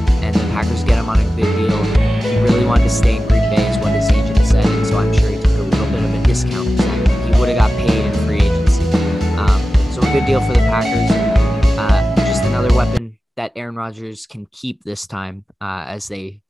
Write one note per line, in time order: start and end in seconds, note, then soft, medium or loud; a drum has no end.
0.00 2.23 E3 medium
0.00 0.89 A4 medium
0.07 0.62 B3 medium
0.07 kick medium
0.07 closed hi-hat medium
0.21 0.54 E2 medium
0.33 1.15 D4 medium
0.33 snare loud
0.33 closed hi-hat medium
0.61 0.94 E2 medium
0.61 2.02 B3 medium
0.61 closed hi-hat medium
0.89 1.41 A4 medium
0.89 kick medium
0.89 closed hi-hat medium
1.15 1.37 E2 medium
1.15 1.67 D4 medium
1.15 kick medium
1.15 closed hi-hat medium
1.42 1.63 F#2 medium
1.42 2.26 A4 medium
1.42 1.98 A4 medium
1.42 snare soft
1.68 1.90 G#1 medium
1.68 2.01 D4 medium
1.68 snare medium
1.83 snare medium
1.95 2.17 A1 medium
1.95 4.09 A2 medium
1.95 2.24 C#5 medium
1.95 kick loud
1.95 crash medium
2.21 3.02 G#3 medium
2.21 2.51 B4 medium
2.21 closed hi-hat medium
2.36 2.68 A1 loud
2.47 3.30 C#4 medium
2.47 snare loud
2.47 closed hi-hat medium
2.52 2.78 C#5 medium
2.76 3.08 A1 medium
2.76 3.55 E4 medium
2.76 3.28 C#5 loud
2.76 kick medium
2.76 closed hi-hat medium
3.03 4.37 G#3 medium
3.03 kick medium
3.03 closed hi-hat medium
3.30 3.51 A1 medium
3.30 3.43 B3 medium
3.30 3.85 E5 medium
3.30 kick medium
3.30 closed hi-hat medium
3.43 3.83 C#4 soft
3.56 3.79 B1 medium
3.56 4.91 E4 medium
3.56 snare loud
3.56 closed hi-hat medium
3.68 closed hi-hat soft
3.82 4.05 G#1 medium
3.82 4.63 C#4 medium
3.82 4.10 E5 medium
3.82 closed hi-hat medium
4.08 4.31 A1 loud
4.08 6.25 A2 medium
4.08 kick loud
4.08 closed hi-hat loud
4.14 4.39 C#5 medium
4.35 kick medium
4.35 closed hi-hat medium
4.40 4.64 B4 medium
4.50 4.83 A1 loud
4.50 kick medium
4.62 5.43 C#4 medium
4.62 5.68 A4 medium
4.62 snare loud
4.62 closed hi-hat medium
4.91 5.24 A1 medium
4.91 5.70 E4 medium
4.91 closed hi-hat medium
5.18 kick medium
5.18 closed hi-hat medium
5.44 5.66 A1 medium
5.44 5.96 C#4 medium
5.44 kick medium
5.44 closed hi-hat medium
5.71 5.94 C#2 medium
5.71 6.30 E4 medium
5.71 snare loud
5.71 closed hi-hat medium
5.97 6.20 A1 medium
5.97 6.30 C#4 medium
5.97 open hi-hat soft
6.25 6.46 B1 loud
6.25 8.40 B2 medium
6.25 kick loud
6.25 closed hi-hat medium
6.51 7.32 F#3 medium
6.51 closed hi-hat medium
6.67 6.98 B1 loud
6.77 7.60 A3 medium
6.77 snare loud
6.77 closed hi-hat medium
6.82 7.08 B4 medium
7.06 7.38 B1 medium
7.06 7.86 D#4 medium
7.06 7.35 C#5 medium
7.06 kick loud
7.06 snare soft
7.06 closed hi-hat medium
7.33 8.40 F#3 medium
7.33 7.62 D#5 loud
7.33 kick medium
7.33 closed hi-hat loud
7.60 7.81 B1 medium
7.60 8.14 A3 medium
7.60 kick medium
7.60 closed hi-hat medium
7.65 8.45 C#5 loud
7.87 8.08 C#2 medium
7.87 8.46 D#4 medium
7.87 snare loud
7.87 closed hi-hat medium
8.13 8.36 D#2 medium
8.13 8.67 A3 medium
8.13 closed hi-hat medium
8.40 8.61 E2 loud
8.40 10.56 E3 medium
8.40 9.44 B4 medium
8.40 kick loud
8.40 closed hi-hat medium
8.66 9.48 B3 medium
8.66 kick medium
8.66 closed hi-hat medium
8.80 9.12 E2 medium
8.80 closed hi-hat medium
8.91 9.74 D4 medium
8.91 snare loud
8.91 closed hi-hat medium
9.21 9.48 E2 medium
9.21 10.02 A4 medium
9.21 closed hi-hat medium
9.48 9.75 B1 medium
9.48 10.61 B3 medium
9.48 kick medium
9.48 closed hi-hat loud
9.74 9.96 C#2 medium
9.74 10.28 D4 medium
9.74 kick medium
9.74 closed hi-hat medium
10.01 10.23 D2 medium
10.01 11.35 A4 medium
10.01 snare loud
10.01 closed hi-hat medium
10.06 10.59 F#5 loud
10.27 10.49 G#1 medium
10.27 10.61 D4 medium
10.27 open hi-hat soft
10.55 10.76 A1 loud
10.55 12.70 A3 medium
10.55 10.84 E5 medium
10.55 kick loud
10.55 closed hi-hat medium
10.81 11.61 C#4 medium
10.81 11.11 F#5 loud
10.81 closed hi-hat medium
10.95 11.27 A1 loud
10.95 closed hi-hat soft
11.07 11.88 E4 medium
11.07 11.37 E5 medium
11.07 snare loud
11.07 closed hi-hat medium
11.35 11.79 A1 medium
11.35 12.16 G#4 medium
11.35 11.63 C#5 medium
11.35 kick medium
11.35 snare soft
11.35 closed hi-hat medium
11.62 12.95 C#4 medium
11.62 11.91 C#5 medium
11.62 kick medium
11.62 closed hi-hat loud
11.89 12.11 A1 medium
11.89 12.41 E4 medium
11.89 12.15 E5 medium
11.89 kick medium
11.89 closed hi-hat medium
12.16 12.37 B1 medium
12.16 12.97 G#4 medium
12.16 12.44 E5 loud
12.16 snare loud
12.16 closed hi-hat medium
12.29 closed hi-hat soft
12.42 12.64 G#1 medium
12.42 12.97 E4 medium
12.42 12.71 C#5 medium
12.42 closed hi-hat medium
12.70 12.91 A1 loud
12.70 12.97 A3 medium
12.70 12.97 C#5 medium
12.70 kick loud
12.70 closed hi-hat loud